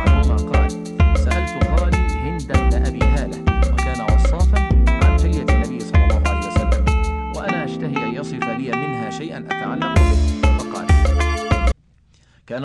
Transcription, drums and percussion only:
0.07 kick loud
0.07 cross-stick medium
0.07 shaker medium
0.23 shaker medium
0.38 shaker medium
0.54 cross-stick loud
0.54 shaker soft
0.69 shaker medium
0.85 shaker medium
1.00 kick loud
1.15 cross-stick medium
1.15 shaker medium
1.31 shaker medium
1.47 shaker medium
1.61 kick loud
1.61 cross-stick loud
1.61 shaker soft
1.77 cross-stick medium
1.77 shaker medium
1.92 kick medium
1.92 shaker medium
2.09 shaker medium
2.39 shaker soft
2.54 kick loud
2.54 cross-stick medium
2.54 shaker medium
2.71 shaker medium
2.85 shaker medium
3.01 kick medium
3.01 cross-stick loud
3.01 shaker soft
3.17 shaker medium
3.32 shaker medium
3.47 kick loud
3.62 cross-stick medium
3.62 shaker medium
3.78 shaker medium
3.94 shaker medium
4.08 kick medium
4.08 cross-stick medium
4.08 shaker soft
4.24 cross-stick medium
4.24 shaker medium
4.40 shaker medium
4.56 shaker medium
4.71 kick loud
4.87 shaker soft
5.02 kick loud
5.02 cross-stick medium
5.02 shaker medium
5.18 shaker medium
5.33 shaker medium
5.48 cross-stick loud
5.48 shaker soft
5.64 shaker medium
5.80 shaker medium
5.94 kick loud
6.10 cross-stick medium
6.10 shaker medium
6.26 shaker medium
6.42 shaker medium
6.56 kick medium
6.56 cross-stick medium
6.56 shaker soft
6.72 cross-stick medium
6.72 shaker medium
6.87 kick medium
6.87 shaker medium
7.04 shaker soft
7.34 shaker soft
9.96 kick loud
9.96 cross-stick loud
9.96 crash loud
9.96 shaker medium
10.13 shaker medium
10.28 shaker medium
10.43 cross-stick loud
10.43 shaker soft
10.59 shaker medium
10.75 shaker medium
10.89 kick loud
10.89 open hi-hat medium
11.05 cross-stick medium
11.05 shaker medium
11.21 shaker medium
11.37 shaker medium
11.51 kick loud
11.51 cross-stick medium
11.51 shaker soft
11.67 cross-stick loud
11.67 shaker medium

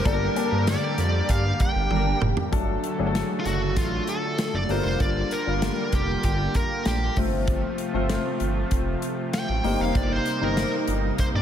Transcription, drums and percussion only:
0.05 kick loud
0.05 closed hi-hat medium
0.36 closed hi-hat medium
0.67 snare loud
0.67 closed hi-hat medium
0.67 tambourine medium
0.98 closed hi-hat medium
1.29 kick medium
1.29 closed hi-hat loud
1.60 kick medium
1.60 closed hi-hat medium
1.91 high tom medium
2.22 mid tom loud
2.37 floor tom medium
2.53 kick loud
2.53 closed hi-hat medium
2.84 closed hi-hat medium
3.15 snare loud
3.15 closed hi-hat medium
3.45 closed hi-hat medium
3.76 kick medium
3.76 closed hi-hat medium
4.07 closed hi-hat medium
4.38 snare loud
4.38 closed hi-hat medium
4.69 open hi-hat medium
5.00 kick loud
5.00 closed hi-hat medium
5.31 closed hi-hat medium
5.62 snare loud
5.62 closed hi-hat medium
5.92 kick loud
5.92 closed hi-hat medium
6.23 kick medium
6.23 closed hi-hat medium
6.54 kick medium
6.54 closed hi-hat medium
6.85 snare loud
6.85 closed hi-hat medium
7.16 kick medium
7.16 open hi-hat medium
7.47 kick loud
7.47 closed hi-hat medium
7.78 closed hi-hat medium
8.10 snare loud
8.10 closed hi-hat medium
8.40 closed hi-hat medium
8.71 kick medium
8.71 closed hi-hat medium
9.02 closed hi-hat medium
9.33 snare loud
9.33 closed hi-hat medium
9.64 open hi-hat medium
9.95 kick loud
9.95 closed hi-hat medium
10.26 closed hi-hat medium
10.57 snare loud
10.57 closed hi-hat medium
10.88 closed hi-hat medium
11.18 kick medium
11.18 closed hi-hat medium

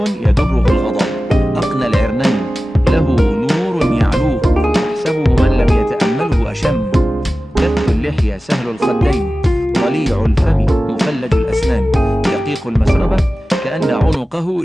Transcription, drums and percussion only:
0.06 closed hi-hat medium
0.25 kick medium
0.37 kick loud
0.37 closed hi-hat medium
0.68 kick loud
0.68 closed hi-hat medium
0.99 snare loud
0.99 closed hi-hat medium
1.31 kick medium
1.31 closed hi-hat medium
1.62 closed hi-hat medium
1.93 kick medium
1.93 closed hi-hat medium
2.24 snare loud
2.24 closed hi-hat medium
2.56 closed hi-hat medium
2.75 kick medium
2.87 kick medium
2.87 closed hi-hat medium
3.18 kick loud
3.18 closed hi-hat medium
3.49 snare loud
3.49 closed hi-hat loud
3.81 closed hi-hat medium
4.01 kick medium
4.12 closed hi-hat medium
4.44 kick medium
4.44 closed hi-hat medium
4.74 snare loud
4.74 closed hi-hat medium
5.06 closed hi-hat medium
5.26 kick medium
5.38 kick medium
5.38 closed hi-hat medium
5.68 kick medium
5.68 closed hi-hat medium
6.00 snare loud
6.00 closed hi-hat medium
6.32 kick medium
6.32 closed hi-hat medium
6.63 closed hi-hat medium
6.94 kick medium
6.94 closed hi-hat medium
7.25 closed hi-hat medium
7.57 snare medium
7.57 closed hi-hat medium
7.77 snare medium
7.88 kick medium
7.88 closed hi-hat medium
8.18 kick medium
8.18 closed hi-hat medium
8.50 snare medium
8.50 closed hi-hat medium
8.83 closed hi-hat soft
9.01 kick medium
9.13 closed hi-hat medium
9.44 kick medium
9.44 closed hi-hat medium
9.75 snare loud
9.75 closed hi-hat medium
10.06 closed hi-hat medium
10.25 kick medium
10.37 kick medium
10.37 closed hi-hat medium
10.68 kick medium
10.68 closed hi-hat medium
10.99 snare loud
10.99 closed hi-hat loud
11.32 kick loud
11.32 closed hi-hat medium
11.63 closed hi-hat medium
11.94 kick medium
11.94 closed hi-hat medium
12.24 snare medium
12.24 closed hi-hat medium
12.56 closed hi-hat medium
12.75 kick medium
12.87 kick medium
12.87 closed hi-hat medium
13.18 kick medium
13.18 closed hi-hat medium
13.50 snare loud
13.50 closed hi-hat medium
13.82 closed hi-hat medium
14.01 kick medium
14.13 closed hi-hat medium

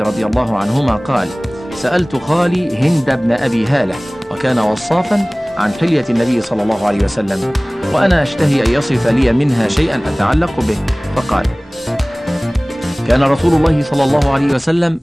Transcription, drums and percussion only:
0.05 open hi-hat medium
0.20 closed hi-hat medium
0.33 kick loud
0.33 closed hi-hat medium
0.33 mid tom medium
0.47 closed hi-hat medium
0.61 open hi-hat loud
0.76 closed hi-hat medium
0.88 kick loud
0.88 closed hi-hat medium
0.88 mid tom medium
1.16 open hi-hat medium
1.31 closed hi-hat medium
1.44 kick loud
1.44 closed hi-hat medium
1.44 mid tom medium
1.72 open hi-hat loud
1.86 closed hi-hat medium
1.99 kick loud
1.99 closed hi-hat medium
1.99 mid tom medium
2.15 closed hi-hat medium
2.27 open hi-hat loud
2.42 closed hi-hat medium
2.55 kick loud
2.55 closed hi-hat medium
2.55 mid tom medium
2.70 closed hi-hat medium
2.82 open hi-hat loud
2.82 mid tom medium
2.97 closed hi-hat medium
3.11 kick loud
3.11 closed hi-hat medium
3.11 mid tom medium
3.38 open hi-hat medium
3.38 mid tom medium
3.52 closed hi-hat medium
3.66 kick loud
3.66 closed hi-hat medium
3.66 mid tom medium
3.93 open hi-hat loud
3.93 mid tom medium
4.08 closed hi-hat medium
4.22 kick loud
4.22 closed hi-hat medium
4.22 mid tom medium
4.37 closed hi-hat soft
4.49 open hi-hat loud
4.49 mid tom medium
4.63 closed hi-hat medium
4.77 kick loud
4.77 closed hi-hat medium
4.77 mid tom medium
4.92 closed hi-hat soft
4.92 mid tom medium
5.05 open hi-hat loud
5.05 mid tom medium
5.19 closed hi-hat medium
5.19 mid tom medium
5.32 kick loud
5.32 closed hi-hat medium
5.32 mid tom loud
5.47 closed hi-hat soft
5.47 mid tom medium
5.60 open hi-hat loud
5.60 mid tom medium
5.75 closed hi-hat medium
5.75 mid tom medium
5.87 kick loud
5.87 closed hi-hat medium
5.87 mid tom loud
6.03 mid tom medium
6.16 open hi-hat loud
6.16 mid tom loud
6.31 closed hi-hat medium
6.31 mid tom loud
6.43 kick loud
6.43 closed hi-hat medium
6.43 mid tom loud
6.59 closed hi-hat medium
6.59 mid tom medium
6.72 open hi-hat loud
6.72 mid tom loud
6.87 closed hi-hat medium
6.87 mid tom medium
7.00 kick loud
7.00 closed hi-hat medium
7.28 open hi-hat loud
7.42 closed hi-hat medium
7.56 kick loud
7.56 clap loud
7.56 closed hi-hat medium
7.70 closed hi-hat medium
7.83 open hi-hat medium
7.98 closed hi-hat medium
8.10 kick loud
8.10 closed hi-hat medium
8.25 closed hi-hat medium
8.39 open hi-hat loud
8.53 closed hi-hat medium
8.65 kick loud
8.65 clap loud
8.65 closed hi-hat medium
8.81 closed hi-hat medium
8.94 open hi-hat medium
9.08 closed hi-hat medium
9.22 kick loud
9.22 closed hi-hat medium
9.49 open hi-hat loud
9.64 closed hi-hat medium
9.77 kick loud
9.77 clap loud
9.77 closed hi-hat medium
9.92 closed hi-hat medium
10.06 open hi-hat loud
10.20 closed hi-hat medium
10.32 kick loud
10.32 closed hi-hat medium
10.47 closed hi-hat medium
10.61 open hi-hat loud
10.75 closed hi-hat medium
10.88 kick loud
10.88 clap loud
10.88 closed hi-hat medium
11.04 closed hi-hat medium
11.16 open hi-hat loud
11.31 closed hi-hat medium
11.44 kick loud
11.44 closed hi-hat medium
11.72 open hi-hat loud
11.86 closed hi-hat medium
11.99 kick loud
11.99 clap loud
11.99 closed hi-hat medium
12.15 closed hi-hat medium
12.27 open hi-hat loud
12.42 closed hi-hat medium
12.55 kick loud
12.55 closed hi-hat medium
12.70 closed hi-hat medium
12.82 open hi-hat loud
12.98 closed hi-hat medium
13.10 kick loud
13.10 clap loud
13.10 closed hi-hat medium
13.26 closed hi-hat medium
13.39 open hi-hat loud
13.53 closed hi-hat medium
13.66 kick loud
13.66 closed hi-hat medium
13.81 closed hi-hat soft
13.94 open hi-hat loud
14.09 closed hi-hat medium
14.22 kick loud
14.22 clap loud
14.22 closed hi-hat medium
14.36 closed hi-hat soft
14.49 open hi-hat loud

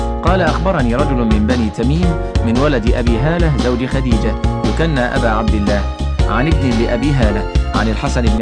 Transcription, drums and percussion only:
0.27 kick loud
0.27 closed hi-hat medium
0.47 snare loud
0.47 closed hi-hat medium
0.79 closed hi-hat medium
0.89 closed hi-hat medium
0.99 closed hi-hat medium
1.31 kick medium
1.31 closed hi-hat medium
1.50 snare loud
1.50 closed hi-hat medium
1.83 closed hi-hat medium
1.94 snare soft
2.03 kick medium
2.03 closed hi-hat medium
2.35 kick loud
2.35 closed hi-hat medium
2.55 snare loud
2.55 closed hi-hat medium
2.87 kick medium
2.87 closed hi-hat medium
2.97 closed hi-hat medium
3.07 kick loud
3.07 closed hi-hat medium
3.40 kick medium
3.40 closed hi-hat medium
3.58 snare loud
3.58 closed hi-hat medium
3.91 closed hi-hat medium
4.12 kick medium
4.12 closed hi-hat medium
4.44 kick loud
4.44 closed hi-hat medium
4.64 snare medium
4.64 closed hi-hat medium
4.96 closed hi-hat medium
5.16 closed hi-hat medium
5.48 kick medium
5.48 closed hi-hat medium
5.66 snare loud
5.66 closed hi-hat medium
5.99 closed hi-hat medium
6.19 kick medium
6.19 closed hi-hat medium
6.51 kick loud
6.51 closed hi-hat medium
6.61 closed hi-hat medium
6.71 snare loud
6.71 closed hi-hat medium
7.03 closed hi-hat medium
7.23 kick loud
7.23 closed hi-hat medium
7.55 kick loud
7.55 closed hi-hat medium
7.74 snare loud
7.74 closed hi-hat medium
8.06 closed hi-hat medium
8.27 kick medium
8.27 closed hi-hat loud

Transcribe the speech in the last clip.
قال أخبرني رجل من بني تميم من ولد أبي هالة زوج خديجة يكنى أبا عبد الله. عن ابن لأبي هالة عن الحسن بن